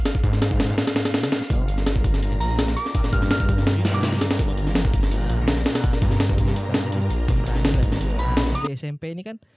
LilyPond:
<<
  \new Staff \with { instrumentName = "Synth bell" } { \time 4/4 \key g \phrygian \tempo 4 = 166 r1 | r2 r8 bes''8. r16 d'''8 | r8 f'''8 f'''16 f'''16 r4 r16 d'''8. r8 | r1 |
r1 | r2 r8 ces'''8. r16 ees'''8 | }
  \new Staff \with { instrumentName = "Synth texture" } { \time 4/4 \key g \phrygian <f'' f'''>1 | <bes'' bes'''>1~ | <bes'' bes'''>1~ | <bes'' bes'''>1~ |
<bes'' bes'''>1~ | <bes'' bes'''>1 | }
  \new Staff \with { instrumentName = "Detuned saw bass" } { \clef bass \time 4/4 \key g \phrygian r8 aes,4. r2 | g,,2~ g,,8 bes,,4 r8 | r8 g,2.~ g,8 | g,,2~ g,,8 bes,,4 r8 |
r8 g,2. bes,,8 | aes,,2~ aes,,8 bes,,4 r8 | }
  \new DrumStaff \with { instrumentName = "Drums" } \drummode { \time 4/4 <hho sn>16 bd16 <hho bd>16 sn16 <hho sn>16 bd16 <hho sn>16 sn16 <hho sn>16 <hho sn>16 <hho sn>16 <hho sn>16 <hho sn>16 <hho sn>16 <hho sn>16 sn16 | <hho bd>8 hho16 sn16 <hho sn>16 bd16 <hho bd>16 sn16 hho16 hh16 hho8 <hho sn>16 sn16 hho16 sn16 | <hho bd>16 sn16 <hho bd>16 sn16 <hho sn>16 bd16 <hho bd>16 sn16 <hho sn>8 <hho sn>16 hh16 <hho sn>16 sn16 <hho sn>16 <hho sn>16 | <hho bd>8 hho16 sn16 <hho sn>16 bd16 <hho bd>16 sn16 hho16 hh16 hho8 <hho sn>16 sn16 <hho sn>16 <hho sn>16 |
<hho bd>16 sn16 <hho bd>16 sn16 <hho sn>16 bd16 <hho bd>16 sn16 hho8 <hho sn>16 hh16 hho16 hh16 hho8 | <hho bd>8 hho16 sn16 <hho sn>16 bd16 <hho bd>16 sn16 hho16 hh16 hho8 <hho sn>16 sn16 hho8 | }
>>